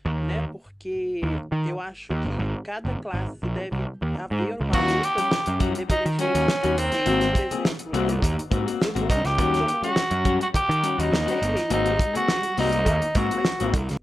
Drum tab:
CC |----------------|----------------|x---------------|----------------|
HH |----------------|----------------|-xxx-xxxxxxx-xxx|xxxx-xxxxxxx-xxx|
SD |----------------|----------------|-o--o-------o--o|-o--o-------o--o|
BD |----------------|----------------|o-----o-o-------|--o-----o-o---o-|

CC |----------------|----------------|
HH |xxxx-xxxxxxx-xxx|xxxx-xoxxxxx-xxx|
SD |-o--o-------o--o|----o-------o--o|
BD |o-----o-o-------|--o-----o-o---o-|